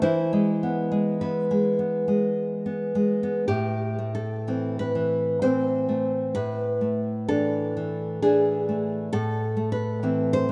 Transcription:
0.02 3.44 E3 medium
0.02 1.17 E4 medium
0.02 1.16 C5 medium
0.33 0.90 G#3 soft
0.63 1.20 B3 soft
0.92 1.50 G#3 medium
1.21 1.78 B3 soft
1.21 2.33 E4 soft
1.21 2.32 B4 medium
1.51 2.07 G#3 soft
1.79 2.65 B3 soft
2.08 2.94 G#3 soft
2.66 3.22 B3 soft
2.95 3.49 G#3 soft
3.23 3.47 B3 soft
3.48 6.33 A2 medium
3.48 4.12 G4 medium
3.99 5.43 A3 soft
4.15 4.77 A4 medium
4.48 4.94 E3 soft
4.48 5.42 C4 soft
4.79 5.40 B4 medium
4.95 5.42 E3 soft
5.42 6.32 E3 soft
5.42 6.33 C4 medium
5.42 6.32 C5 medium
5.89 6.36 A3 soft
6.35 9.08 A2 medium
6.35 7.24 B4 medium
6.81 8.22 A3 soft
7.28 7.76 E3 soft
7.28 8.22 D4 medium
7.28 8.19 A4 medium
7.77 8.22 E3 soft
8.22 9.09 E3 soft
8.22 9.09 D4 soft
8.22 9.09 G#4 medium
8.69 9.13 A3 soft
9.13 10.51 A2 medium
9.13 9.70 A4 medium
9.57 10.51 A3 soft
9.72 10.31 B4 medium
10.03 10.47 E3 soft
10.03 10.51 C4 soft
10.33 10.51 C5 medium

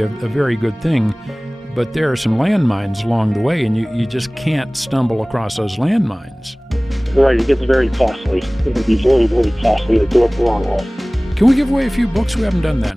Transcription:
0.00 1.23 C3 medium
0.00 1.24 F#3 medium
0.00 1.23 G#3 medium
0.00 0.21 A#3 medium
0.00 5.36 A#3 medium
0.00 5.36 A#4 medium
0.00 5.35 F5 medium
0.10 0.54 F#4 medium
0.24 0.89 D#4 medium
0.93 1.25 F4 medium
1.26 3.95 C#3 medium
1.26 1.92 A#3 medium
1.26 3.96 A#3 medium
1.26 3.97 G#4 medium
1.26 1.74 C#5 medium
1.80 2.25 C#5 medium
1.95 2.25 A#3 medium
2.29 2.94 D#4 medium
2.29 2.76 C#5 medium
2.83 3.27 F5 medium
2.97 3.29 F4 medium
3.31 3.96 A#3 medium
3.31 3.78 F5 medium
3.85 4.29 D#5 medium
4.00 5.36 C3 medium
4.00 5.36 G#3 medium
4.00 4.30 A#3 medium
4.00 5.37 F#4 medium
4.33 4.98 D#4 medium
4.33 4.81 D#5 medium
4.87 5.16 C#5 medium
5.01 5.34 F4 medium
5.23 5.52 F5 medium
5.56 6.00 F#5 medium
6.70 8.05 A#1 medium
6.70 7.69 G#3 medium
6.70 7.03 A#3 medium
6.70 12.90 A#3 medium
6.70 7.70 C#4 medium
6.70 7.71 A#4 medium
6.70 12.90 A#4 medium
6.70 kick loud
6.70 ride medium
6.75 7.20 A#4 medium
6.90 snare soft
7.06 7.71 D#4 medium
7.06 ride medium
7.27 7.71 A#4 medium
7.39 snare loud
7.39 ride medium
7.72 8.72 G#3 medium
7.72 8.72 C#4 medium
7.72 8.07 F4 medium
7.72 8.73 A#4 medium
7.72 ride medium
7.76 8.22 A#4 loud
7.93 snare soft
8.07 8.73 A#3 loud
8.07 ride medium
8.26 8.73 C#5 medium
8.26 kick loud
8.41 9.08 G#1 medium
8.41 snare soft
8.41 ride medium
8.59 kick loud
8.75 9.40 G#3 medium
8.75 9.07 A#3 medium
8.75 9.41 C#4 medium
8.75 9.41 A#4 medium
8.75 9.24 C#5 medium
8.75 snare loud
8.75 open hi-hat medium
8.93 kick medium
9.10 9.41 A#1 loud
9.10 9.44 D#4 medium
9.10 ride medium
9.30 9.75 C5 medium
9.43 10.77 G#1 loud
9.43 10.43 F#3 medium
9.43 10.43 C4 medium
9.43 10.44 G#4 loud
9.43 kick loud
9.43 ride loud
9.62 snare medium
9.78 10.11 F4 medium
9.78 10.26 C5 loud
9.78 ride medium
9.96 kick medium
10.11 10.78 A#3 loud
10.11 snare loud
10.11 ride medium
10.31 10.62 A#4 medium
10.31 snare soft
10.45 11.45 F#3 medium
10.45 11.45 C4 medium
10.45 11.46 G#4 medium
10.45 ride medium
10.64 10.97 A#4 medium
10.64 ride soft
10.79 11.12 A#3 medium
10.79 ride medium
10.98 11.45 F#4 medium
10.98 snare medium
11.13 12.14 D#1 medium
11.13 11.80 D#4 medium
11.13 kick loud
11.13 ride medium
11.32 kick medium
11.48 12.13 F#3 medium
11.48 12.13 C4 medium
11.48 12.14 G#4 medium
11.48 snare loud
11.48 ride medium
11.81 12.16 F4 medium
11.81 ride medium
12.15 12.90 A#1 loud
12.15 12.90 G#3 medium
12.15 12.82 A#3 loud
12.15 12.90 C#4 medium
12.15 12.90 A#4 loud
12.15 12.64 C5 medium
12.15 kick loud
12.15 ride medium
12.35 snare soft
12.51 ride medium
12.71 12.90 C5 loud
12.84 12.90 A#3 medium
12.84 snare loud
12.84 ride medium

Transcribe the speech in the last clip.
a, a, very good thing, but there are some landmines along the way, and you, you just can't stumble across those landmines. Right, it gets very costly. It can be very, very costly to do it the wrong way. Can we give away a few books? We haven't done that